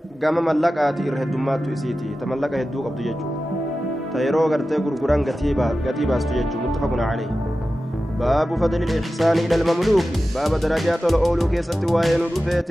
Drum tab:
CC |----------------|----------------|----------------|----------------|
HH |----------------|----------------|----------------|----------------|
SD |----------------|----------------|----------------|--------oooooooo|
T2 |----------------|----------------|----------------|----------------|
BD |----------------|----------------|----------------|----------------|

CC |x---------------|
HH |xxxxxxxxxxxxxxxx|
SD |----o-------o---|
T2 |--o--------o----|
BD |o-o---o-o-------|